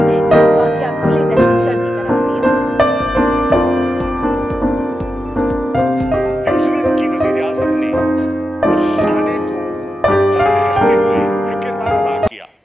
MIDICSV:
0, 0, Header, 1, 2, 480
1, 0, Start_track
1, 0, Tempo, 709220
1, 933, Time_signature, 6, 3, 24, 8
1, 2381, Tempo, 740741
1, 4781, Tempo, 720288
1, 8148, End_track
2, 0, Start_track
2, 0, Title_t, "Upright piano"
2, 0, Program_c, 0, 0
2, 0, Control_c, 0, 64, 127
2, 0, Note_on_c, 0, 43, 65
2, 0, Note_on_c, 0, 51, 48
2, 0, Note_on_c, 0, 55, 46
2, 0, Note_on_c, 0, 58, 51
2, 0, Note_on_c, 0, 67, 60
2, 0, Note_on_c, 0, 70, 65
2, 0, Note_on_c, 0, 75, 84
2, 0, Note_on_c, 0, 77, 102
2, 195, Note_off_c, 0, 70, 0
2, 205, Note_off_c, 0, 55, 0
2, 206, Note_off_c, 0, 51, 0
2, 209, Note_off_c, 0, 58, 0
2, 212, Note_off_c, 0, 75, 0
2, 212, Note_on_c, 0, 75, 101
2, 215, Note_on_c, 0, 55, 42
2, 216, Note_on_c, 0, 51, 44
2, 219, Note_on_c, 0, 58, 53
2, 222, Note_on_c, 0, 70, 61
2, 224, Note_off_c, 0, 67, 0
2, 224, Note_on_c, 0, 67, 69
2, 240, Note_off_c, 0, 77, 0
2, 679, Note_off_c, 0, 51, 0
2, 679, Note_off_c, 0, 55, 0
2, 681, Note_off_c, 0, 58, 0
2, 694, Note_on_c, 0, 51, 49
2, 701, Note_on_c, 0, 58, 55
2, 702, Note_on_c, 0, 55, 51
2, 724, Note_off_c, 0, 75, 0
2, 904, Note_off_c, 0, 43, 0
2, 906, Note_off_c, 0, 70, 0
2, 908, Note_off_c, 0, 67, 0
2, 924, Note_on_c, 0, 72, 87
2, 925, Note_off_c, 0, 51, 0
2, 928, Note_off_c, 0, 58, 0
2, 929, Note_off_c, 0, 55, 0
2, 937, Note_on_c, 0, 46, 69
2, 941, Note_on_c, 0, 65, 65
2, 942, Control_c, 0, 64, 0
2, 1054, Control_c, 0, 64, 127
2, 1411, Note_on_c, 0, 58, 52
2, 1411, Note_on_c, 0, 60, 43
2, 1416, Note_on_c, 0, 62, 54
2, 1631, Note_off_c, 0, 65, 0
2, 1634, Note_off_c, 0, 72, 0
2, 1641, Note_off_c, 0, 60, 0
2, 1643, Note_off_c, 0, 58, 0
2, 1644, Note_on_c, 0, 72, 79
2, 1647, Note_off_c, 0, 62, 0
2, 1651, Note_on_c, 0, 60, 39
2, 1653, Note_on_c, 0, 58, 45
2, 1657, Note_on_c, 0, 62, 56
2, 1875, Note_off_c, 0, 72, 0
2, 1892, Note_on_c, 0, 74, 86
2, 2120, Note_off_c, 0, 74, 0
2, 2124, Note_off_c, 0, 58, 0
2, 2124, Note_off_c, 0, 60, 0
2, 2127, Note_off_c, 0, 62, 0
2, 2131, Note_on_c, 0, 72, 65
2, 2142, Note_on_c, 0, 58, 53
2, 2144, Note_on_c, 0, 60, 45
2, 2147, Note_on_c, 0, 62, 59
2, 2355, Note_off_c, 0, 46, 0
2, 2379, Note_on_c, 0, 41, 60
2, 2383, Note_off_c, 0, 72, 0
2, 2383, Note_on_c, 0, 74, 70
2, 2393, Note_on_c, 0, 65, 54
2, 2599, Note_off_c, 0, 58, 0
2, 2600, Note_off_c, 0, 60, 0
2, 2602, Note_off_c, 0, 62, 0
2, 2839, Note_on_c, 0, 58, 41
2, 2843, Note_on_c, 0, 60, 39
2, 2844, Note_on_c, 0, 62, 48
2, 3080, Note_off_c, 0, 60, 0
2, 3083, Note_off_c, 0, 58, 0
2, 3087, Note_off_c, 0, 62, 0
2, 3090, Note_on_c, 0, 60, 37
2, 3092, Note_on_c, 0, 58, 41
2, 3097, Note_on_c, 0, 62, 46
2, 3557, Note_off_c, 0, 74, 0
2, 3562, Note_off_c, 0, 65, 0
2, 3563, Note_off_c, 0, 58, 0
2, 3566, Note_off_c, 0, 60, 0
2, 3569, Note_off_c, 0, 62, 0
2, 3573, Note_on_c, 0, 58, 47
2, 3576, Note_on_c, 0, 60, 39
2, 3578, Note_on_c, 0, 62, 47
2, 3798, Note_off_c, 0, 41, 0
2, 3813, Note_off_c, 0, 58, 0
2, 3814, Note_off_c, 0, 60, 0
2, 3816, Note_off_c, 0, 62, 0
2, 3823, Note_on_c, 0, 48, 50
2, 3824, Note_on_c, 0, 77, 65
2, 3833, Control_c, 0, 64, 0
2, 3842, Note_on_c, 0, 72, 51
2, 3959, Control_c, 0, 64, 127
2, 4059, Note_off_c, 0, 72, 0
2, 4064, Note_on_c, 0, 75, 62
2, 4073, Note_off_c, 0, 77, 0
2, 4078, Note_on_c, 0, 67, 49
2, 4295, Note_off_c, 0, 67, 0
2, 4295, Note_on_c, 0, 74, 55
2, 4301, Note_on_c, 0, 60, 34
2, 4304, Note_on_c, 0, 63, 38
2, 4312, Note_off_c, 0, 75, 0
2, 4317, Note_on_c, 0, 65, 50
2, 4527, Note_off_c, 0, 60, 0
2, 4531, Note_on_c, 0, 72, 57
2, 4533, Note_off_c, 0, 65, 0
2, 4535, Note_off_c, 0, 63, 0
2, 4537, Note_on_c, 0, 60, 37
2, 4545, Note_on_c, 0, 63, 41
2, 4546, Note_off_c, 0, 74, 0
2, 4757, Note_off_c, 0, 72, 0
2, 4770, Note_on_c, 0, 75, 66
2, 4795, Note_on_c, 0, 67, 45
2, 5004, Note_off_c, 0, 60, 0
2, 5008, Note_off_c, 0, 63, 0
2, 5013, Note_off_c, 0, 67, 0
2, 5018, Note_on_c, 0, 72, 57
2, 5024, Note_off_c, 0, 75, 0
2, 5044, Note_on_c, 0, 63, 47
2, 5236, Note_off_c, 0, 48, 0
2, 5243, Note_off_c, 0, 72, 0
2, 5252, Note_on_c, 0, 41, 51
2, 5253, Note_on_c, 0, 72, 58
2, 5258, Note_off_c, 0, 63, 0
2, 5270, Control_c, 0, 64, 0
2, 5283, Note_on_c, 0, 63, 51
2, 5400, Control_c, 0, 64, 127
2, 5717, Note_on_c, 0, 74, 65
2, 5722, Note_off_c, 0, 63, 0
2, 5727, Note_on_c, 0, 56, 37
2, 5729, Note_on_c, 0, 53, 40
2, 5732, Note_on_c, 0, 63, 47
2, 5750, Note_off_c, 0, 72, 0
2, 5753, Note_on_c, 0, 65, 54
2, 5955, Note_on_c, 0, 75, 72
2, 5966, Note_off_c, 0, 53, 0
2, 5966, Note_off_c, 0, 56, 0
2, 5967, Note_off_c, 0, 65, 0
2, 5971, Note_off_c, 0, 63, 0
2, 5972, Note_off_c, 0, 74, 0
2, 5976, Note_on_c, 0, 53, 34
2, 5976, Note_on_c, 0, 56, 34
2, 5981, Note_on_c, 0, 63, 42
2, 5992, Note_on_c, 0, 68, 50
2, 6436, Note_off_c, 0, 53, 0
2, 6436, Note_off_c, 0, 56, 0
2, 6439, Note_off_c, 0, 63, 0
2, 6473, Note_off_c, 0, 75, 0
2, 6491, Note_off_c, 0, 68, 0
2, 6657, Note_off_c, 0, 41, 0
2, 6659, Note_on_c, 0, 74, 72
2, 6686, Note_on_c, 0, 43, 59
2, 6697, Note_on_c, 0, 67, 62
2, 6698, Control_c, 0, 64, 0
2, 6832, Control_c, 0, 64, 127
2, 6895, Note_on_c, 0, 77, 82
2, 6917, Note_off_c, 0, 67, 0
2, 6923, Note_off_c, 0, 74, 0
2, 6937, Note_on_c, 0, 68, 72
2, 7140, Note_on_c, 0, 79, 87
2, 7157, Note_off_c, 0, 68, 0
2, 7160, Note_off_c, 0, 77, 0
2, 7173, Note_on_c, 0, 55, 39
2, 7173, Note_on_c, 0, 62, 46
2, 7174, Note_on_c, 0, 70, 64
2, 7176, Note_on_c, 0, 58, 41
2, 7391, Note_off_c, 0, 55, 0
2, 7398, Note_off_c, 0, 62, 0
2, 7401, Note_off_c, 0, 58, 0
2, 7401, Note_on_c, 0, 55, 37
2, 7408, Note_on_c, 0, 62, 46
2, 7411, Note_on_c, 0, 58, 33
2, 7871, Note_off_c, 0, 70, 0
2, 7874, Note_on_c, 0, 77, 72
2, 7876, Note_off_c, 0, 55, 0
2, 7880, Note_off_c, 0, 62, 0
2, 7881, Note_off_c, 0, 58, 0
2, 7903, Note_off_c, 0, 79, 0
2, 7904, Note_on_c, 0, 68, 59
2, 8112, Note_off_c, 0, 43, 0
2, 8112, Note_off_c, 0, 77, 0
2, 8118, Note_on_c, 0, 75, 73
2, 8128, Note_off_c, 0, 68, 0
2, 8148, Note_off_c, 0, 75, 0
2, 8148, End_track
0, 0, End_of_file